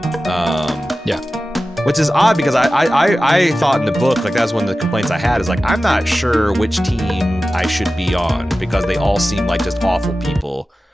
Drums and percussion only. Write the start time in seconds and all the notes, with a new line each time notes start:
0.03 closed hi-hat
0.14 cross-stick
0.25 closed hi-hat
0.47 closed hi-hat
0.52 closed hi-hat
0.57 closed hi-hat
0.63 closed hi-hat
0.68 snare, clap, closed hi-hat, open hi-hat
0.76 closed hi-hat
0.83 closed hi-hat
0.90 snare, clap, closed hi-hat
1.12 closed hi-hat
1.17 closed hi-hat
1.23 closed hi-hat
1.28 closed hi-hat
1.34 closed hi-hat
1.55 snare, clap, closed hi-hat
1.77 closed hi-hat
1.88 cross-stick
1.99 closed hi-hat
2.20 closed hi-hat
2.28 closed hi-hat
2.35 closed hi-hat
2.42 closed hi-hat
2.53 closed hi-hat
2.64 snare, clap, closed hi-hat
2.86 closed hi-hat
3.07 closed hi-hat
3.29 closed hi-hat
3.51 closed hi-hat
3.62 cross-stick
3.73 cross-stick, closed hi-hat
3.94 closed hi-hat
4.00 closed hi-hat
4.05 closed hi-hat
4.11 closed hi-hat
4.16 snare, clap, closed hi-hat
4.22 closed hi-hat
4.27 closed hi-hat
4.32 closed hi-hat
4.38 snare, clap, closed hi-hat
4.60 closed hi-hat
4.81 closed hi-hat
5.03 snare, clap, open hi-hat
5.25 kick, closed hi-hat
5.36 cross-stick
5.46 closed hi-hat
5.57 kick
5.68 closed hi-hat
5.76 closed hi-hat
5.83 closed hi-hat
5.90 closed hi-hat
6.01 closed hi-hat
6.12 snare, clap, closed hi-hat
6.33 closed hi-hat
6.55 closed hi-hat
6.77 closed hi-hat
6.88 kick
6.99 closed hi-hat
7.10 cross-stick
7.20 closed hi-hat
7.42 closed hi-hat
7.48 closed hi-hat
7.53 closed hi-hat
7.58 closed hi-hat
7.64 snare, clap, closed hi-hat, open hi-hat
7.71 closed hi-hat
7.78 closed hi-hat
7.85 snare, clap, closed hi-hat
8.07 kick, closed hi-hat
8.13 closed hi-hat
8.18 closed hi-hat
8.24 closed hi-hat
8.29 kick, closed hi-hat
8.51 kick, snare, clap, closed hi-hat
8.73 kick, closed hi-hat
8.84 cross-stick
8.94 closed hi-hat
9.05 kick
9.16 closed hi-hat
9.23 closed hi-hat
9.31 closed hi-hat
9.38 closed hi-hat
9.49 closed hi-hat
9.59 snare, clap, closed hi-hat
9.81 closed hi-hat
10.03 closed hi-hat
10.25 closed hi-hat
10.36 kick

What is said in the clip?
Um, Yeah. which is odd because I, I I I thought in the book like that's one of the complaints I had is like I'm not sure which team I should be on because they all seem like just awful people.